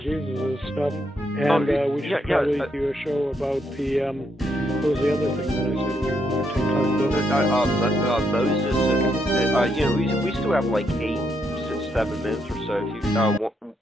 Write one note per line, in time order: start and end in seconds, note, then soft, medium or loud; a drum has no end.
0.07 0.53 G2 medium
0.07 0.33 D#5 medium
0.07 concert bass drum medium
0.35 0.45 D#3 soft
0.35 0.44 A#3 soft
0.35 0.45 D#4 soft
0.35 0.60 D5 medium
0.35 snare soft
0.62 1.07 G2 medium
0.62 1.00 C5 medium
0.62 concert bass drum medium
0.89 0.99 D#3 medium
0.89 0.99 A#3 soft
0.89 0.99 D#4 soft
0.89 snare soft
1.04 1.10 A#4 medium
1.16 1.61 G#2 medium
1.16 1.93 G#4 medium
1.16 concert bass drum medium
1.43 1.52 F3 soft
1.43 1.53 G#3 soft
1.43 1.53 C4 soft
1.43 snare soft
1.70 2.15 A#2 soft
1.70 concert bass drum medium
1.97 2.07 D3 soft
1.97 2.07 F3 soft
1.97 2.07 A#3 soft
1.97 2.09 F4 soft
1.97 snare soft
2.24 2.70 D#2 soft
2.24 4.09 D#4 medium
2.24 concert bass drum medium
2.51 2.61 D#3 soft
2.51 2.61 G3 soft
2.51 2.61 A#3 soft
2.51 snare soft
2.78 3.23 A#1 soft
2.78 concert bass drum medium
3.05 3.15 D#3 soft
3.05 3.15 G3 soft
3.05 3.15 A#3 soft
3.05 snare soft
3.33 3.77 D#2 soft
3.33 concert bass drum medium
3.33 snare soft
3.59 3.69 D#3 soft
3.59 3.69 G3 soft
3.59 3.69 A#3 soft
3.86 4.32 A#1 soft
3.86 concert bass drum soft
3.86 snare soft
4.14 4.23 D#3 soft
4.14 4.23 G3 soft
4.14 4.23 A#3 soft
4.40 4.85 C2 medium
4.40 4.78 G2 medium
4.40 4.91 D#4 medium
4.40 4.78 G4 loud
4.40 concert bass drum medium
4.40 snare medium
4.40 crash medium
4.68 4.77 G3 medium
4.68 4.78 C4 medium
4.68 4.78 D#4 medium
4.68 snare medium
4.81 4.96 C3 medium
4.81 4.87 C5 medium
4.81 snare medium
4.94 5.40 G1 medium
4.94 5.35 D#3 medium
4.94 5.45 C4 medium
4.94 5.32 D#5 loud
4.94 concert bass drum medium
4.94 snare medium
5.22 5.31 G3 medium
5.22 5.31 C4 medium
5.22 5.31 D#4 medium
5.35 5.51 F3 medium
5.35 5.42 F5 medium
5.48 5.93 C2 medium
5.48 5.75 G3 medium
5.48 6.02 D#4 medium
5.48 5.60 G5 loud
5.48 concert bass drum medium
5.48 snare medium
5.75 5.87 C3 medium
5.75 5.85 G3 medium
5.75 5.85 C4 medium
5.75 5.85 D#4 medium
5.75 6.00 C5 loud
5.89 snare medium
6.01 6.43 G1 medium
6.01 6.40 C3 loud
6.01 6.56 F4 medium
6.01 6.40 C5 loud
6.01 concert bass drum medium
6.01 snare medium
6.29 6.39 G3 medium
6.29 6.39 C4 medium
6.29 6.39 D#4 medium
6.29 snare medium
6.42 6.49 D3 medium
6.42 6.55 D5 loud
6.42 snare medium
6.55 7.01 G#1 medium
6.55 6.97 C3 loud
6.55 7.60 D#4 loud
6.55 6.97 C5 loud
6.55 concert bass drum medium
6.55 snare medium
6.55 crash soft
6.83 6.92 F3 medium
6.83 6.92 C4 medium
6.83 6.92 D#4 medium
6.83 snare medium
6.96 7.09 A#2 medium
6.96 7.03 A#4 loud
6.96 snare medium
7.10 7.55 G#1 medium
7.10 8.68 G#2 loud
7.10 8.68 G#4 loud
7.10 concert bass drum medium
7.10 snare medium
7.36 7.47 F3 medium
7.36 7.46 C4 medium
7.36 7.46 D#4 medium
7.64 8.09 G#1 loud
7.64 8.14 F4 loud
7.64 concert bass drum medium
7.64 snare medium
7.90 8.00 F3 medium
7.90 8.00 C4 medium
7.90 8.00 D#4 medium
8.05 snare medium
8.18 8.63 G#1 medium
8.18 8.43 D#4 loud
8.18 concert bass drum medium
8.18 snare medium
8.44 8.54 F3 medium
8.44 8.54 C4 medium
8.44 8.72 C4 medium
8.44 8.54 D#4 medium
8.44 snare medium
8.58 snare medium
8.71 9.17 C2 loud
8.71 9.10 C3 loud
8.71 9.24 D#4 loud
8.71 9.09 C5 loud
8.71 concert bass drum loud
8.71 snare medium
8.71 crash soft
8.99 9.08 G#3 medium
8.99 9.09 C4 medium
8.99 9.08 D#4 medium
8.99 snare medium
9.12 9.19 D#3 medium
9.12 9.25 D#5 loud
9.12 snare medium
9.26 9.71 C2 medium
9.26 9.64 G3 loud
9.26 9.76 D#4 loud
9.26 9.63 G5 loud
9.26 concert bass drum medium
9.26 snare medium
9.53 9.62 G#3 medium
9.53 9.63 C4 medium
9.53 9.62 D#4 medium
9.66 9.79 G#3 medium
9.66 9.80 G#5 loud
9.79 10.25 C#2 loud
9.79 9.92 A#3 loud
9.79 10.30 C#4 medium
9.79 9.92 A#5 loud
9.79 concert bass drum medium
9.79 snare medium
10.06 10.19 F3 medium
10.06 10.16 A#3 medium
10.06 10.16 F4 medium
10.06 10.16 A#4 medium
10.06 10.32 F5 loud
10.20 snare medium
10.33 10.79 C#2 medium
10.33 10.72 C#3 medium
10.33 10.84 F4 medium
10.33 10.71 C#5 medium
10.33 concert bass drum medium
10.33 snare medium
10.61 10.71 A#3 medium
10.61 10.71 F4 medium
10.61 10.71 A#4 medium
10.61 snare medium
10.74 10.87 F3 medium
10.74 10.88 F5 medium
10.74 snare medium
10.87 11.33 D#2 medium
10.87 12.46 D#3 medium
10.87 11.28 D#4 medium
10.87 12.45 D#5 loud
10.87 concert bass drum medium
10.87 snare medium
10.87 crash soft
11.15 11.25 C4 medium
11.15 11.25 D#4 medium
11.15 11.25 G#4 medium
11.15 snare medium
11.29 snare medium
11.42 11.87 D#2 medium
11.42 11.79 G#3 medium
11.42 concert bass drum medium
11.42 snare medium
11.69 11.78 C4 medium
11.69 11.79 D#4 medium
11.69 11.79 G#4 medium
11.83 11.89 C4 medium
11.95 12.41 D#2 medium
11.95 12.33 D#4 medium
11.95 concert bass drum medium
11.95 snare medium
12.22 12.32 A#3 medium
12.22 12.32 D#4 medium
12.22 12.32 G4 medium
12.36 12.50 F4 medium
12.49 12.94 A#1 medium
12.49 12.61 G4 medium
12.49 12.87 A#4 medium
12.49 12.87 A#5 medium
12.49 concert bass drum medium
12.49 snare medium
12.77 12.86 A#3 medium
12.77 12.89 C4 medium
12.77 12.86 D#4 medium
12.77 12.86 G4 medium
12.90 13.04 G4 medium
12.90 12.96 G5 medium
13.02 13.38 G#2 loud
13.02 13.38 D#3 medium
13.02 13.38 C4 medium
13.02 13.16 D#4 medium
13.02 13.38 G#4 loud
13.02 13.38 G#5 medium
13.02 concert bass drum medium
13.02 snare medium
13.02 crash medium
13.30 13.38 G#3 medium
13.30 13.38 C4 medium
13.30 13.38 C#4 medium
13.30 13.38 D#4 medium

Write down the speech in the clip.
Jesus' stuff, and Oh, uh, we should yeah, yeah, probably uh, do a show about the um, what was the other thing that I said we wanted to talk about? uh, uh, uh, Moses and uh, uh, you know we we still have like eight seven minutes or so. If you uh, wa-